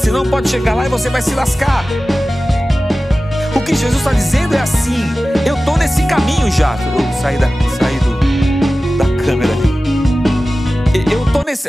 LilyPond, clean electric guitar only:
\new Staff \with { instrumentName = "Clean electric guitar" } { \time 4/4 \key fis \major \tempo 4 = 147 fis8 ais8 fis'8 dis'4 fis'8 dis'8 fis'8 | eis8 ais8 cis'8 ais8 cis'8 eis'8 cis'8 dis8 | dis8 b8 dis'8 b8 dis'8 fis'8 dis'8 ais8 | ais8 ais8 cis'8 ais8 cis'8 fis'8 cis'8 fis'8 |
fis8 ais8 dis'4 dis'8 fis'8 dis'8 fis'8 | r8 cis'4 cis'8 ais8 cis'8 eis'8 dis8 | dis8 dis'8 fis'8 dis'8 b8 dis'8 fis'8 ais8 | }